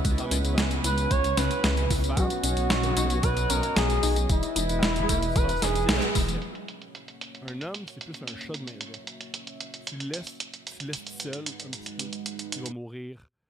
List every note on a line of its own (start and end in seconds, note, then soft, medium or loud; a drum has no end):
0.00 2.13 G#3 medium
0.00 6.38 B3 medium
0.00 4.25 C#4 medium
0.00 2.13 E4 medium
0.00 2.13 B4 medium
0.05 0.16 C#2 loud
0.05 0.30 G#3 medium
0.05 kick loud
0.05 closed hi-hat medium
0.05 tambourine soft
0.18 closed hi-hat soft
0.18 tambourine soft
0.31 0.42 C#2 medium
0.31 0.54 C#4 medium
0.31 closed hi-hat medium
0.31 tambourine medium
0.44 0.56 C#2 loud
0.44 closed hi-hat soft
0.44 tambourine soft
0.58 0.80 C#2 medium
0.58 0.81 G#3 medium
0.58 snare loud
0.58 closed hi-hat medium
0.58 tambourine soft
0.71 closed hi-hat soft
0.71 tambourine soft
0.84 1.07 C#2 loud
0.84 0.98 E4 loud
0.84 1.12 B4 loud
0.84 closed hi-hat medium
0.84 tambourine medium
0.98 closed hi-hat soft
0.98 tambourine soft
1.11 1.33 C#2 medium
1.11 1.36 G#3 medium
1.11 1.39 C#5 loud
1.11 kick loud
1.11 closed hi-hat medium
1.11 tambourine soft
1.24 closed hi-hat soft
1.24 tambourine soft
1.37 1.49 C#2 loud
1.37 1.60 C#4 medium
1.37 1.90 B4 loud
1.37 snare medium
1.37 closed hi-hat medium
1.37 tambourine medium
1.51 closed hi-hat soft
1.51 tambourine soft
1.64 1.86 C#2 loud
1.64 1.87 G#3 medium
1.64 snare loud
1.64 closed hi-hat medium
1.64 tambourine soft
1.77 closed hi-hat soft
1.77 tambourine soft
1.90 2.13 C#2 medium
1.90 2.04 E4 loud
1.90 kick loud
1.90 open hi-hat medium
1.90 tambourine medium
2.04 closed hi-hat soft
2.04 tambourine soft
2.17 2.28 B1 loud
2.17 2.42 F#3 medium
2.17 3.24 F#4 loud
2.17 4.27 F#4 medium
2.17 4.27 C#5 medium
2.17 6.38 D#5 medium
2.17 kick loud
2.17 closed hi-hat medium
2.17 tambourine soft
2.30 closed hi-hat soft
2.30 tambourine soft
2.43 2.55 B1 loud
2.43 2.66 C#4 medium
2.43 closed hi-hat medium
2.43 tambourine medium
2.57 2.68 B1 loud
2.57 closed hi-hat soft
2.57 tambourine soft
2.70 2.92 B1 medium
2.70 2.93 F#3 medium
2.70 snare loud
2.70 closed hi-hat medium
2.70 tambourine soft
2.83 closed hi-hat soft
2.83 tambourine soft
2.97 3.19 B1 loud
2.97 3.11 D#4 loud
2.97 closed hi-hat loud
2.97 tambourine medium
3.10 closed hi-hat soft
3.10 tambourine soft
3.23 3.46 B1 medium
3.23 3.49 F#3 medium
3.23 3.50 B4 loud
3.23 kick loud
3.23 closed hi-hat medium
3.23 tambourine soft
3.37 closed hi-hat soft
3.37 tambourine soft
3.49 3.61 B1 loud
3.49 3.73 C#4 medium
3.49 3.77 A#4 loud
3.49 closed hi-hat medium
3.49 tambourine medium
3.63 closed hi-hat soft
3.63 tambourine soft
3.76 3.99 B1 loud
3.76 3.99 F#3 medium
3.76 4.16 G#4 loud
3.76 snare loud
3.76 closed hi-hat medium
3.76 tambourine soft
3.90 closed hi-hat soft
3.90 tambourine soft
4.03 4.25 B1 medium
4.03 4.17 D#4 loud
4.03 open hi-hat medium
4.03 tambourine medium
4.16 closed hi-hat soft
4.16 tambourine soft
4.29 4.41 E1 loud
4.29 4.55 G#3 medium
4.29 6.40 G#3 medium
4.29 5.37 E4 loud
4.29 6.40 E4 medium
4.29 6.40 B4 medium
4.29 kick loud
4.29 closed hi-hat medium
4.29 tambourine soft
4.43 closed hi-hat soft
4.43 tambourine soft
4.56 4.67 E1 loud
4.56 4.79 D#4 medium
4.56 closed hi-hat medium
4.56 tambourine medium
4.69 4.80 E1 loud
4.69 closed hi-hat soft
4.69 tambourine soft
4.83 5.05 E1 medium
4.83 5.05 G#3 medium
4.83 snare loud
4.83 closed hi-hat medium
4.83 tambourine soft
4.96 closed hi-hat soft
4.96 tambourine soft
5.09 5.32 E1 loud
5.09 5.23 E4 loud
5.09 kick medium
5.09 closed hi-hat medium
5.09 tambourine medium
5.23 closed hi-hat soft
5.23 tambourine soft
5.35 5.58 E1 medium
5.35 5.61 G#3 medium
5.35 5.63 B4 loud
5.35 kick loud
5.35 closed hi-hat medium
5.35 tambourine soft
5.49 closed hi-hat soft
5.49 tambourine soft
5.62 5.85 E1 medium
5.62 5.85 D#4 medium
5.62 6.15 G#4 loud
5.62 snare medium
5.62 closed hi-hat medium
5.62 tambourine medium
5.75 closed hi-hat soft
5.75 tambourine soft
5.89 6.00 B1 medium
5.89 6.12 G#3 medium
5.89 snare loud
5.89 closed hi-hat medium
5.89 tambourine soft
6.02 closed hi-hat soft
6.02 tambourine soft
6.15 6.38 E1 medium
6.15 6.29 E4 loud
6.15 kick loud
6.15 open hi-hat medium
6.15 tambourine medium
6.29 closed hi-hat soft
6.29 tambourine soft
6.42 10.63 A#3 medium
6.42 10.63 C#4 medium
6.42 10.63 F#4 medium
6.42 10.62 C#5 medium
6.42 8.52 F#5 medium
6.42 closed hi-hat medium
6.55 closed hi-hat soft
6.68 closed hi-hat medium
6.82 closed hi-hat soft
6.95 closed hi-hat medium
7.08 closed hi-hat soft
7.21 closed hi-hat medium
7.35 closed hi-hat soft
7.48 closed hi-hat medium
7.61 closed hi-hat soft
7.74 closed hi-hat medium
7.88 closed hi-hat soft
8.01 closed hi-hat medium
8.14 closed hi-hat soft
8.28 closed hi-hat medium
8.41 closed hi-hat soft
8.54 10.65 E5 medium
8.54 closed hi-hat medium
8.67 closed hi-hat soft
8.81 closed hi-hat medium
8.94 closed hi-hat soft
9.07 closed hi-hat medium
9.21 closed hi-hat soft
9.34 closed hi-hat medium
9.47 closed hi-hat soft
9.61 closed hi-hat medium
9.74 closed hi-hat soft
9.87 closed hi-hat medium
10.00 closed hi-hat soft
10.14 closed hi-hat medium
10.27 closed hi-hat soft
10.40 closed hi-hat medium
10.54 closed hi-hat soft
10.67 12.73 G#3 medium
10.67 12.73 D#4 medium
10.67 12.73 F#4 medium
10.67 12.73 B4 medium
10.67 12.73 F#5 medium
10.67 closed hi-hat medium
10.80 closed hi-hat soft
10.93 closed hi-hat medium
11.07 closed hi-hat soft
11.20 closed hi-hat medium
11.33 closed hi-hat soft
11.46 closed hi-hat medium
11.60 closed hi-hat soft
11.73 closed hi-hat medium
11.86 closed hi-hat soft
11.99 closed hi-hat medium
12.13 closed hi-hat soft
12.26 closed hi-hat medium
12.39 closed hi-hat soft
12.52 closed hi-hat medium
12.66 closed hi-hat soft